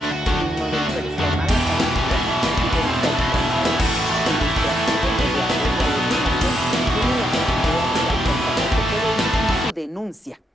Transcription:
Already playing: lead electric guitar E4 E5
0.11 picked electric bass D2, lead electric guitar F#4 F#5
0.26 picked electric bass D2, distorted electric guitar D3 A3 D4, kick, crash
0.42 picked electric bass D2
0.57 picked electric bass D2, crash
0.72 picked electric bass D2, distorted electric guitar D3 A3 D4
0.88 picked electric bass D2, snare
1.03 picked electric bass D2
1.18 picked electric bass D2, distorted electric guitar D3 A3 D4, lead electric guitar F#4 F#5, mid tom
1.33 picked electric bass D#2, floor tom
1.48 picked electric bass E1, distorted electric guitar E2 B2 E3, lead electric guitar G4 G5, kick, crash
1.65 picked electric bass E1, distorted electric guitar E2 B2 E3
1.79 picked electric bass E1, distorted electric guitar E2 B2 E3, snare, open hi-hat
1.96 picked electric bass E1, distorted electric guitar E2 B2 E3, kick
2.08 picked electric bass E1, distorted electric guitar E2 B2 E3, lead electric guitar E4 E5, kick, open hi-hat
2.26 picked electric bass B1, distorted electric guitar E2 B2 E3
2.42 picked electric bass G1, distorted electric guitar E2 B2 E3, snare, open hi-hat
2.53 lead electric guitar D5
2.57 picked electric bass E1, distorted electric guitar E2 B2 E3, kick
2.70 picked electric bass E1, distorted electric guitar E2 B2, lead electric guitar B3 B4, kick, open hi-hat
2.74 distorted electric guitar E3
2.85 picked electric bass E1, distorted electric guitar E3, lead electric guitar C4 C5
2.89 distorted electric guitar E2 B2
3.00 picked electric bass E1, distorted electric guitar E2 B2, lead electric guitar D4 D5, snare, open hi-hat
3.05 distorted electric guitar E3
3.17 picked electric bass E1, distorted electric guitar B2 E3, lead electric guitar E4 E5, kick
3.21 distorted electric guitar E2
3.34 picked electric bass B1, distorted electric guitar E2 B2 E3, kick, open hi-hat
3.49 picked electric bass E1, distorted electric guitar E2 B2 E3
3.63 picked electric bass E1, distorted electric guitar E2 B2 E3, lead electric guitar E4 E5, snare, open hi-hat
3.78 picked electric bass A1, distorted electric guitar A2 E3 A3, lead electric guitar F#4 F#5, kick, crash
3.94 picked electric bass A1, distorted electric guitar A2 E3 A3
4.10 picked electric bass A1, distorted electric guitar A2 E3 A3
4.25 picked electric bass A1, distorted electric guitar A2 E3 A3, snare, open hi-hat
4.39 picked electric bass A1, distorted electric guitar A2 E3 A3, lead electric guitar E4 E5, kick
4.56 picked electric bass A1, distorted electric guitar A2 E3 A3, kick, open hi-hat
4.71 picked electric bass E2, distorted electric guitar A2 E3 A3
4.86 picked electric bass C2, distorted electric guitar A2 E3 A3, snare, open hi-hat
5.02 picked electric bass A1, distorted electric guitar A2 E3 A3, kick
5.18 picked electric bass B1, distorted electric guitar B2 F#3 B3, lead electric guitar B3 B4, kick, open hi-hat
5.34 picked electric bass B1, distorted electric guitar B2 F#3 B3, lead electric guitar D5
5.38 lead electric guitar D4
5.49 picked electric bass B1, distorted electric guitar B2 F#3 B3, lead electric guitar E4 E5, snare, open hi-hat
5.65 picked electric bass B1, distorted electric guitar B2 F#3 B3, lead electric guitar D4 D5, kick
5.80 picked electric bass F#2, distorted electric guitar B2 F#3 B3, kick, open hi-hat
5.96 picked electric bass B1, distorted electric guitar B2 F#3 B3
6.10 picked electric bass B1, distorted electric guitar B2 F#3 B3, snare, open hi-hat
6.25 picked electric bass D2, distorted electric guitar B2 F#3 B3, kick
6.41 picked electric bass E1, distorted electric guitar E2 B2 E3, kick, crash
6.56 picked electric bass E1, distorted electric guitar E2 B2 E3
6.71 picked electric bass E1, distorted electric guitar E2 B2 E3, snare, open hi-hat
6.75 lead electric guitar E4 E5
6.86 picked electric bass E1, distorted electric guitar E2 B2 E3, lead electric guitar F#4 F#5, kick
7.01 picked electric bass E1, distorted electric guitar E2 B2 E3, lead electric guitar G4, kick, open hi-hat
7.06 lead electric guitar G5
7.17 picked electric bass B1, distorted electric guitar E2 B2 E3, lead electric guitar G4 G5
7.32 picked electric bass G1, distorted electric guitar E2 B2 E3, snare, open hi-hat
7.47 picked electric bass E1, distorted electric guitar E2 B2 E3, kick
7.63 picked electric bass E1, distorted electric guitar E2 B2 E3, lead electric guitar A4 A5, kick, open hi-hat
7.78 picked electric bass E1, distorted electric guitar E2 B2 E3
7.94 picked electric bass E1, distorted electric guitar E2 B2 E3, snare, open hi-hat
8.10 picked electric bass E1, distorted electric guitar E2 B2 E3, lead electric guitar G4, kick
8.14 lead electric guitar G5
8.25 picked electric bass B1, distorted electric guitar E2 B2 E3, lead electric guitar B4 B5, kick, open hi-hat
8.40 picked electric bass E1, distorted electric guitar E2 B2 E3
8.56 picked electric bass G#1, distorted electric guitar E2 B2 E3, lead electric guitar G4 G5, snare, open hi-hat
8.72 picked electric bass A1, distorted electric guitar A2 E3 A3, lead electric guitar A4 A5, kick
8.87 picked electric bass A1, distorted electric guitar A2 E3 A3, open hi-hat
9.03 picked electric bass A1, distorted electric guitar A2 E3 A3
9.18 picked electric bass A1, distorted electric guitar A2 E3 A3, snare, open hi-hat
9.33 picked electric bass A1, distorted electric guitar A2 E3 A3, kick
9.49 picked electric bass A1, distorted electric guitar A2 E3 A3, lead electric guitar F#4 F#5, kick, open hi-hat
9.64 picked electric bass E2, distorted electric guitar A2 E3 A3, lead electric guitar E4 E5

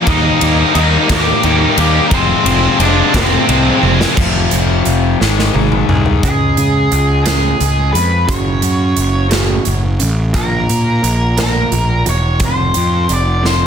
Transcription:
Already playing: tonewheel organ A#4 A#5
0.05 picked electric bass D#2, overdriven electric guitar D#3 G3 A#3, lead electric guitar D#4 D#5, tonewheel organ G4 D#5, kick, ride
0.10 overdriven electric guitar D#4
0.40 picked electric bass D#2, overdriven electric guitar G3 A#3 D#4, ride
0.75 picked electric bass D#2, overdriven electric guitar D#3 G3 A#3 D#4, lead electric guitar D#4, ride
0.79 lead electric guitar D#5
1.08 picked electric bass D#2, overdriven electric guitar A#3 D#4, lead electric guitar G5, kick, snare, ride
1.12 distorted electric guitar D#3, overdriven electric guitar G3, lead electric guitar G4
1.42 picked electric bass D#2, overdriven electric guitar D#3 G3 A#3 D#4, ride
1.64 lead electric guitar F5
1.76 picked electric bass D#2, overdriven electric guitar A#3 D#4, lead electric guitar G4 G5, ride
1.80 overdriven electric guitar G3
2.08 picked electric bass F1, overdriven electric guitar F2 C3 F3, tonewheel organ F4 C5 G#5, lead electric guitar A#4, kick, ride
2.12 overdriven electric guitar G#3 C4, lead electric guitar C4 C5, tonewheel organ G#4
2.44 picked electric bass F1, overdriven electric guitar F3 G#3 C4, ride
2.78 picked electric bass F1, overdriven electric guitar C3 F3 G#3 C4, lead electric guitar D4 D5, ride
3.13 picked electric bass F1, distorted electric guitar F2 C3, overdriven electric guitar F3 G#3 C4, lead electric guitar C5, kick, snare, ride
3.18 lead electric guitar C4
3.47 picked electric bass C2, overdriven electric guitar C3 F3 G#3 C4, ride
3.82 picked electric bass F1, overdriven electric guitar F3 G#3 C4, high tom
4.01 snare
4.16 picked electric bass F1, overdriven electric guitar F2 C3, clean electric guitar F3, kick, crash
4.20 overdriven electric guitar F3
4.51 picked electric bass F1, clean electric guitar C4, closed hi-hat
4.85 picked electric bass F1, clean electric guitar F3, closed hi-hat
5.19 picked electric bass G#1, clean electric guitar G#2, overdriven electric guitar G#2 D#3, snare
5.24 overdriven electric guitar G#3
5.39 snare
5.54 picked electric bass G#1, clean electric guitar D#4, high tom
5.72 mid tom
5.89 picked electric bass C2, clean electric guitar G#4, mid tom
6.06 floor tom
6.23 picked electric bass C#2, clean electric guitar C#3 G#3 C#4, lead electric guitar G#4, kick, closed hi-hat
6.57 picked electric bass C#3, closed hi-hat
6.92 picked electric bass C#2, closed hi-hat
7.24 clean electric guitar C#3 G#3 C#4, lead electric guitar G#4, snare, closed hi-hat
7.59 picked electric bass C#2, clean electric guitar C#3 G#3, closed hi-hat
7.92 picked electric bass F2, clean electric guitar C#3 G#3, lead electric guitar B4, closed hi-hat
8.25 picked electric bass F#1, clean electric guitar F#2 C#3 F#3, lead electric guitar C#5, kick, closed hi-hat
8.62 picked electric bass F#2, closed hi-hat
8.97 picked electric bass F#1, closed hi-hat
9.29 clean electric guitar F#2 C#3 F#3, snare, closed hi-hat
9.65 picked electric bass F#1, clean electric guitar F#2 C#3, closed hi-hat
10.00 picked electric bass A1, clean electric guitar F#2 C#3, closed hi-hat
10.33 picked electric bass A#1, clean electric guitar A#2 F3 A#3, lead electric guitar A#4, kick, closed hi-hat
10.69 picked electric bass A#2, closed hi-hat
11.03 picked electric bass A#1, closed hi-hat
11.37 clean electric guitar A#2 F3 A#3, lead electric guitar A#4, snare, closed hi-hat
11.71 picked electric bass A#1, clean electric guitar A#2 F3, closed hi-hat
12.06 picked electric bass E1, clean electric guitar A#2 F3, lead electric guitar C#5, closed hi-hat
12.40 picked electric bass F1, clean electric guitar F2 C3 F3, kick, closed hi-hat
12.45 lead electric guitar C5
12.74 picked electric bass F2, closed hi-hat
13.09 picked electric bass F1, lead electric guitar D5, closed hi-hat
13.43 clean electric guitar F2 C3 F3, lead electric guitar C5, snare

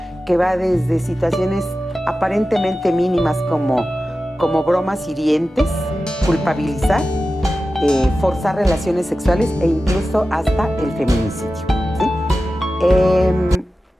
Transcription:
Already playing: upright bass F#1, steel-string acoustic guitar A3 D4 F#4, clean electric guitar F#5
0.11 steel-string acoustic guitar D3
0.42 steel-string acoustic guitar A3
0.72 upright bass B1, steel-string acoustic guitar B2 F#4
1.04 steel-string acoustic guitar D4
1.33 steel-string acoustic guitar D3, clean electric guitar D5
1.64 steel-string acoustic guitar B3
1.94 steel-string acoustic guitar F#2, clean electric guitar E5
2.25 steel-string acoustic guitar D4
2.55 steel-string acoustic guitar D3, clean electric guitar F#5
2.86 steel-string acoustic guitar B3
3.16 upright bass B1, steel-string acoustic guitar B2 F#4, clean electric guitar D5
3.47 steel-string acoustic guitar D4
3.77 steel-string acoustic guitar D3, clean electric guitar E5
4.08 steel-string acoustic guitar B3
4.39 steel-string acoustic guitar F#2, clean electric guitar D5
4.70 steel-string acoustic guitar D4
4.99 steel-string acoustic guitar D3
5.31 steel-string acoustic guitar B3
5.59 steel-string acoustic guitar D2 D3 G3 A3 D4 A4, upright bass D2, clean electric guitar D5, kick, floor tom, crash
5.90 steel-string acoustic guitar G3 A3 D4 A4, floor tom
6.06 steel-string acoustic guitar A3
6.21 upright bass D2, steel-string acoustic guitar D3 G3 A3 D4 A4, kick, snare
6.52 steel-string acoustic guitar A3 D4 A4
6.82 upright bass D2, steel-string acoustic guitar D3 G3 A3 D4 E4 A4, clean electric guitar F#5, kick, floor tom
6.98 steel-string acoustic guitar G4
7.12 steel-string acoustic guitar D2 A3 D4 A4, floor tom
7.42 steel-string acoustic guitar G3 A3 A4, clean electric guitar G5, kick, snare
7.73 steel-string acoustic guitar G3 A3 D4 A4, clean electric guitar G5
7.88 steel-string acoustic guitar A3
8.03 upright bass D2, steel-string acoustic guitar D2 D3 G3 A3 D4 A4, kick, floor tom
8.33 steel-string acoustic guitar A3 D4 A4, floor tom
8.63 upright bass D2, steel-string acoustic guitar D3 G3 A3 D4 A4, kick, snare
8.93 steel-string acoustic guitar A3 D4 A4
9.24 upright bass D2, steel-string acoustic guitar D3 G3 A3 D4 E4 A4, kick, floor tom
9.41 steel-string acoustic guitar G4
9.55 steel-string acoustic guitar D2 A3 D4 A4, floor tom
9.85 steel-string acoustic guitar G3 A3 D4 A4, kick, snare
10.17 steel-string acoustic guitar A3 D4 A4
10.46 upright piano D2 D3 A3 C#4 E4 A4 C#5, upright bass D2, steel-string acoustic guitar D3 E3 A3 C#4 A4, brass ensemble E3 C#4 A4, clean electric guitar E5, kick, floor tom
10.77 upright piano A3 C#4 E4 C#5, steel-string acoustic guitar A3 C#4 A4, floor tom
11.07 upright bass E2, steel-string acoustic guitar E3 A3 C#4 A4, upright piano A3 C#4 E4 C#5, kick, snare, tambourine
11.37 upright piano A3 C#4 E4 A4 C#5, steel-string acoustic guitar A3 C#4 A4
11.68 upright bass D2, steel-string acoustic guitar D3 E3 A3 C#4 A4, upright piano A3 C#4 E4 C#5, clean electric guitar G5, kick, floor tom
11.97 upright piano A3 C#4 E4 B4, steel-string acoustic guitar A3 C#4 A4, clean electric guitar A5, floor tom
12.28 steel-string acoustic guitar E3 A3 C#4 A4, upright piano A3 C#4 E4 F#4 A4, clean electric guitar B5, kick, snare, tambourine
12.58 upright piano A3 C#4 E4 C#5, steel-string acoustic guitar A3 C#4 A4, clean electric guitar C#6
12.89 upright piano D2 D3 A3 C#4 E4 C#5, upright bass D2, steel-string acoustic guitar D3 E3 A3 C#4 A4, kick, floor tom
13.20 upright piano A3 C#4 E4 A4 C#5, steel-string acoustic guitar A3 C#4 A4, floor tom
13.49 upright bass E2, steel-string acoustic guitar E3 A3 C#4 A4, upright piano A3 C#4 E4 C#5, kick, snare, tambourine

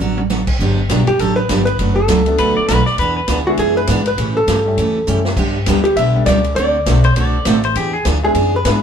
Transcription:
Already playing: hollow-body jazz guitar D5
0.00 upright bass A1, steel-string acoustic guitar D3 F#3 B3 F#4 A4
0.18 high tom
0.30 steel-string acoustic guitar D3 F#3 B3 F#4 A4, snare
0.47 kick, crash
0.59 upright bass G1, steel-string acoustic guitar D3 F#3 B3 D4 G4, kick
0.89 upright bass B1, steel-string acoustic guitar D3 F#3 B3 D4 G4, upright piano G3 B3 D4 F#4 G4, kick, snare, hi-hat pedal, ride
1.07 hollow-body jazz guitar G4, muted upright bass stroke, ride
1.19 upright bass A1, steel-string acoustic guitar D3 F#3 B3 D4 G4, hollow-body jazz guitar A4, kick, ride
1.36 hollow-body jazz guitar B4
1.49 upright bass G1, steel-string acoustic guitar D3 F#3 B3 D4 G4, upright piano G3 B3 D4 F#4 G4, kick, snare, hi-hat pedal, ride
1.65 hollow-body jazz guitar B4, ride
1.79 upright bass F#1, steel-string acoustic guitar B2 F#3 A3 D4 F#4, kick, ride
1.96 hollow-body jazz guitar A4
2.08 upright bass C#2, steel-string acoustic guitar B2 F#3 A3 D4 F#4, kick, snare, hi-hat pedal, ride
2.26 upright piano A3 B3 D4 F#4 A4, ride
2.38 upright bass D2, steel-string acoustic guitar B2 F#3 A3 D4 F#4, pedal steel guitar B4, kick, ride
2.57 pedal steel guitar D5, muted upright bass stroke
2.68 upright bass B1, steel-string acoustic guitar B2 F#3 A3 D4 F#4, pedal steel guitar B4, kick, snare, hi-hat pedal, ride
2.86 pedal steel guitar D5, snare
2.98 upright bass E2, steel-string acoustic guitar E3 B3 D4 G#4, pedal steel guitar B4, kick, ride
3.17 pedal steel guitar B4
3.28 upright bass D2, steel-string acoustic guitar E3 B3 D4 G#4, kick, snare, hi-hat pedal, ride
3.47 upright piano G#3 B3 D4 E4 G#4, hollow-body jazz guitar F#4
3.57 upright bass F#2, steel-string acoustic guitar E3 B3 D4 G#4, hollow-body jazz guitar G#4, kick, ride
3.77 hollow-body jazz guitar B4
3.87 upright bass G#2, steel-string acoustic guitar E3 B3 D4 G#4, kick, snare, hi-hat pedal, ride
4.06 hollow-body jazz guitar B4, ride
4.17 upright bass A2, steel-string acoustic guitar C#3 E3 A3 C#4 G4, kick, ride
4.37 hollow-body jazz guitar A4
4.47 upright bass G2, steel-string acoustic guitar C#3 E3 A3 C#4 G4, kick, snare, hi-hat pedal, ride
4.66 upright piano G3 A3 C#4 E4 G4
4.77 upright bass E2, steel-string acoustic guitar C#3 E3 A3 C#4 G4, kick, ride
5.07 upright bass F#2, steel-string acoustic guitar C#3 E3 A3 C#4 G4, upright piano G3 A3 C#4 E4 G4, hi-hat pedal
5.25 snare
5.37 upright bass G2, steel-string acoustic guitar D3 G3 B3 D4 G4, kick, crash
5.66 upright bass D2, steel-string acoustic guitar D3 G3 B3 D4 G4, upright piano G3 B3 D4 G4 B4, kick, snare, hi-hat pedal, ride
5.84 hollow-body jazz guitar G4, ride
5.96 upright bass B1, steel-string acoustic guitar D3 G3 B3 D4 G4, hollow-body jazz guitar E5, kick, ride
6.15 upright piano G3 B3 D4 G4 A4
6.26 upright bass C#2, steel-string acoustic guitar D3 G3 B3 D4 G4, hollow-body jazz guitar D5, kick, snare, hi-hat pedal, ride
6.44 ride
6.56 upright bass D2, steel-string acoustic guitar D3 A3 C4 F#4 A4, hollow-body jazz guitar D5, kick, ride
6.86 upright bass B1, steel-string acoustic guitar D3 A3 C4 F#4 A4, upright piano A3 C4 D4 F#4 A4, kick, snare, hi-hat pedal, ride
7.04 pedal steel guitar C5, ride
7.16 upright bass C2, steel-string acoustic guitar D3 A3 C4 F#4 A4, hollow-body jazz guitar C5, pedal steel guitar D5, kick, ride
7.45 upright bass A1, steel-string acoustic guitar D3 A3 C4 F#4 A4, upright piano A3 C4 D4 F#4 A4, kick, snare, hi-hat pedal, ride
7.64 pedal steel guitar C5, ride
7.75 upright bass E2, steel-string acoustic guitar E3 B3 D4 G#4, pedal steel guitar G4, kick, ride
7.93 pedal steel guitar G#4
8.05 upright bass D2, steel-string acoustic guitar E3 B3 D4 G#4, kick, snare, hi-hat pedal, ride
8.23 upright piano G#3 B3 D4 E4 G#4, hollow-body jazz guitar G#4
8.35 upright bass F#2, steel-string acoustic guitar E3 B3 D4 G#4, kick, ride
8.56 hollow-body jazz guitar B4
8.65 upright bass G#2, steel-string acoustic guitar E3 B3 D4 G#4, upright piano G#3 B3 D4 E4 G#4, hollow-body jazz guitar B4, kick, snare, hi-hat pedal, ride

